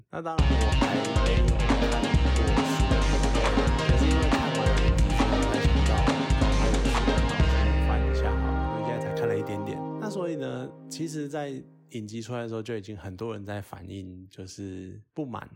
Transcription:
0.39 C2 C3 D#3 C4 G4 A#4, kick, closed hi-hat, ride
0.50 D#3, snare
0.61 closed hi-hat, ride
0.72 G1 C3, closed hi-hat, ride
0.82 C3, snare, clap, closed hi-hat, ride
0.94 snare
1.05 closed hi-hat, ride
1.16 G1 D#4 A#4 C5, closed hi-hat
1.26 F3, closed hi-hat, ride
1.37 kick
1.48 kick, closed hi-hat, ride
1.59 A#2, closed hi-hat
1.70 snare, clap, closed hi-hat, ride
1.81 D#4 A#4 D5, snare
1.92 closed hi-hat, ride
2.03 A#3, snare, closed hi-hat
2.14 C2 C3, kick, closed hi-hat, ride
2.25 D#3, snare
2.36 closed hi-hat, ride
2.47 G1 C3, closed hi-hat
2.58 C3, snare, clap, closed hi-hat, ride
2.69 snare
2.79 kick, closed hi-hat, ride
2.91 G1 D#4 A#4 C5, snare, closed hi-hat
3.01 F3, closed hi-hat, open hi-hat
3.13 snare
3.23 snare, closed hi-hat, ride
3.35 A#2 D#4 A#4 D5, snare, closed hi-hat
3.45 clap, closed hi-hat, ride
3.57 D#4 A#4 C5, snare
3.67 kick, closed hi-hat, ride
3.78 A#3 D#4 A#4 C5, closed hi-hat
3.89 C2 C3, kick, closed hi-hat, ride
4.00 D#3, snare
4.11 closed hi-hat, ride
4.22 G1 C3, closed hi-hat, ride
4.33 C3, snare, clap, closed hi-hat, ride
4.44 snare
4.55 closed hi-hat, ride
4.66 G1 D#4 A#4 C5, closed hi-hat
4.77 F3, closed hi-hat, ride
4.88 kick
4.98 kick, closed hi-hat, ride
5.10 A#2, closed hi-hat
5.20 snare, clap, closed hi-hat, ride
5.32 D#4 A#4 D5, snare
5.42 closed hi-hat, ride
5.54 A#3, snare, closed hi-hat
5.64 C2 C3, kick, closed hi-hat, ride
5.75 D#3, snare
5.86 closed hi-hat, ride
5.97 G1 C3, closed hi-hat
6.08 C3, snare, clap, closed hi-hat, ride
6.19 snare
6.30 kick, closed hi-hat, ride
6.41 G1 D#4 A#4 C5, snare, closed hi-hat
6.52 F3, closed hi-hat, open hi-hat
6.64 snare
6.73 snare, closed hi-hat, ride
6.85 A#2, snare, closed hi-hat
6.96 clap, closed hi-hat, ride
7.07 D#4 A#4 C5, snare
7.18 kick, closed hi-hat, ride
7.29 A#3, closed hi-hat
7.40 C2 C3 D#3 C4 D#4 G4 A#4 C5, kick, crash

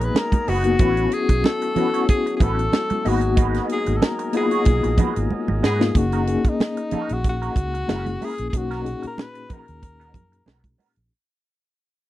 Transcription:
Already playing: F#3 G#3 A#3 B3 D#4 F#4 G#4 A#4
0.01 B4, muted clean electric guitar stroke, closed hi-hat
0.15 A#4, muted clean electric guitar stroke, snare, high conga
0.32 muted clean electric guitar stroke, kick, closed hi-hat, high conga
0.48 F#1 B3 D#4 F#4 B4, open hi-hat
0.64 A#3 B3 D#4 F#4, closed hi-hat
0.79 A1 A3 B3 C#4 E4 F#4 B4, kick, closed hi-hat, muted conga
0.97 closed hi-hat
1.12 G#4, closed hi-hat
1.29 B1, muted clean electric guitar stroke, kick, closed hi-hat
1.44 A4, muted clean electric guitar stroke, snare, high conga
1.62 muted clean electric guitar stroke, closed hi-hat
1.75 A3 B3 C#4 E4 F#4 B4, closed hi-hat, low conga
1.94 A3 C#4 F#4 C#5, closed hi-hat
2.08 G#4, muted clean electric guitar stroke, kick, closed hi-hat, muted conga
2.26 muted clean electric guitar stroke, closed hi-hat
2.36 A3 G#4, kick
2.41 A1 C#4 F#4 A4 B4, closed hi-hat, muted conga
2.58 muted clean electric guitar stroke, closed hi-hat
2.72 muted clean electric guitar stroke, snare, high conga
2.90 muted clean electric guitar stroke, closed hi-hat, high conga
3.05 G#1 G#3 A#3 B3 D#4 F#4 G#4 A#4 B4, open hi-hat
3.21 muted clean electric guitar stroke, closed hi-hat
3.37 G#3 D#4 F#4 B4, kick, closed hi-hat, muted conga
3.54 snare, closed hi-hat
3.69 G#4, closed hi-hat
3.86 G#1, muted clean electric guitar stroke, closed hi-hat
3.97 A4
4.01 A#4, muted clean electric guitar stroke, snare, high conga
4.19 muted clean electric guitar stroke, closed hi-hat
4.33 G#3 A#3 B3 D#4 F4 F#4 G#4 B4, closed hi-hat
4.51 G#3 D#4 F#4 C#5, closed hi-hat
4.65 B1, muted clean electric guitar stroke, kick, closed hi-hat, muted conga
4.83 A#1, muted clean electric guitar stroke, closed hi-hat
4.98 G#3 D#4 F#4 B4, kick, closed hi-hat, muted conga, low conga
5.16 G#1, muted clean electric guitar stroke, closed hi-hat
5.31 muted clean electric guitar stroke, high conga
5.48 G#1, muted clean electric guitar stroke, high conga
5.63 G#2 G#3 D#4 F#4 G#4 B4, snare, high conga
5.80 A#3 B3 D#4 F4, muted clean electric guitar stroke, snare
5.94 F#1 A#3 C#4 D#4 F#4 G#4, muted clean electric guitar stroke, kick, closed hi-hat, muted conga
6.12 G#3 D#4 F#4 A#4, closed hi-hat
6.27 A#3 C#4 D#4 G#4, muted clean electric guitar stroke, closed hi-hat
6.44 muted clean electric guitar stroke, muted fingered electric bass stroke, kick, closed hi-hat
6.48 D#4
6.60 snare, high conga
6.77 muted clean electric guitar stroke, closed hi-hat
6.91 G#3 D#4 F#4 A#4, muted fingered electric bass stroke, closed hi-hat, low conga
7.09 A#1 F#4, muted clean electric guitar stroke, closed hi-hat
7.24 muted clean electric guitar stroke, kick, closed hi-hat
7.29 F#4
7.42 G#3 D#4 F#4 A#4, closed hi-hat
7.56 C#2, muted clean electric guitar stroke, kick, closed hi-hat, muted conga
7.74 muted clean electric guitar stroke, closed hi-hat
7.88 F#1 F#3 A#3 C#4 E4 G#4 A#4, snare, high conga
8.06 closed hi-hat, high conga
8.21 F#3 C#4 E4 G#4 A#4, open hi-hat, high conga
8.38 A#1, muted clean electric guitar stroke, closed hi-hat
8.49 A#3 G#4
8.53 B1 C#4 D#4 F#4, muted clean electric guitar stroke, kick, closed hi-hat, muted conga
8.57 F#4
8.71 F#3 B3 D#4 A#4, snare, closed hi-hat
8.84 A#2 C#4 D#4 G#4, muted clean electric guitar stroke, closed hi-hat
9.03 muted clean electric guitar stroke, muted fingered electric bass stroke, closed hi-hat
9.07 A#4
9.18 snare, high conga
9.22 B4
9.34 muted clean electric guitar stroke, closed hi-hat
9.49 F#3 B3 D#4 A#4, muted fingered electric bass stroke, kick, closed hi-hat, low conga
9.53 A#4
9.67 D#2, muted clean electric guitar stroke, closed hi-hat
9.82 muted clean electric guitar stroke, kick, closed hi-hat, muted conga
10.00 F#3 B3 D#4 A#4, closed hi-hat
10.14 F#2, muted clean electric guitar stroke, kick, closed hi-hat, muted conga, low conga
10.32 muted clean electric guitar stroke, closed hi-hat
10.46 B1 F#3 B3 D#4 A#4, snare, high conga
10.64 kick, closed hi-hat, high conga
10.78 F#3 B3 D#4 A#4, open hi-hat, high conga
10.96 A#1, closed hi-hat

